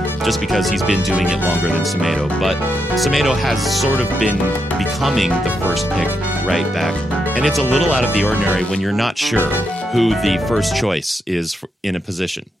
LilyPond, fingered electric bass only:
\new Staff \with { instrumentName = "Fingered electric bass" } { \clef bass \time 4/4 \key d \major \tempo 4 = 200 d,4. a,,4. g,,4~ | g,,4. g,4. d,4~ | d,4. a,,4. g,,4~ | g,,4. b,,4. d,4~ |
d,4. a,,4. g,,4~ | g,,4. g,4. d,4~ | d,4. a,,4. g,,4 | g,,8 r2 r8 g,,8 g,,8 |
r4. a,,4. g,,4 | }